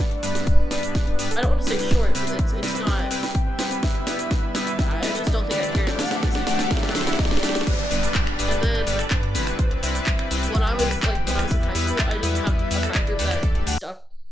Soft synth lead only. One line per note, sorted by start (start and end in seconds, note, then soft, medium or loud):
0.00 0.62 D5 loud
0.71 1.34 D5 loud
1.43 2.06 B4 loud
2.15 2.77 E5 medium
2.87 3.30 G5 medium
3.35 3.78 G5 medium
3.83 4.45 E5 loud
4.55 5.28 E5 loud
5.27 6.00 D5 loud
5.99 6.72 F#5 loud
6.71 7.20 E5 loud
7.19 7.62 D5 medium
7.67 8.29 D5 loud
8.39 9.13 D5 loud
9.11 9.74 B4 loud
9.83 10.56 E5 loud
10.55 10.98 G5 loud
11.03 11.46 G5 medium
11.51 12.13 E5 loud
12.23 12.96 E5 loud
12.95 13.57 D5 loud
13.67 13.78 F#5 loud